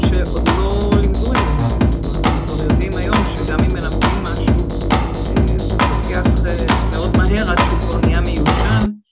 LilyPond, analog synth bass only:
\new Staff \with { instrumentName = "Analog synth bass" } { \clef bass \time 4/4 \key bes \lydian \tempo 4 = 135 r16 bes,,16 f,,16 bes,,16 r16 bes,,16 bes,,16 bes,,16 r16 bes,,16 bes,,16 bes,,16 r16 bes,,16 bes,16 bes,,16 | r16 g,,16 f,,16 g,,16 r16 g,,16 g,,16 g,,16 r16 g,,16 g,,16 g,,16 r16 g,,16 g,,16 g,,16 | r16 g,,16 f,,16 g,,16 r16 g,,16 g,,16 g,,16 r16 g,,16 g,,16 g,,16 r16 g,,16 g,,16 g,,16 | r16 a,,16 g,,16 a,,16 r16 a,,16 a,,16 a,,16 r16 a,,16 a,,16 a,,16 r16 a,,16 a,,16 a,,16 |
r16 a,,16 g,,16 a,,16 r16 a,,16 a,,16 a,,16 r16 a,,16 a,,16 a,,16 r16 a,,16 a,16 a,,16 | }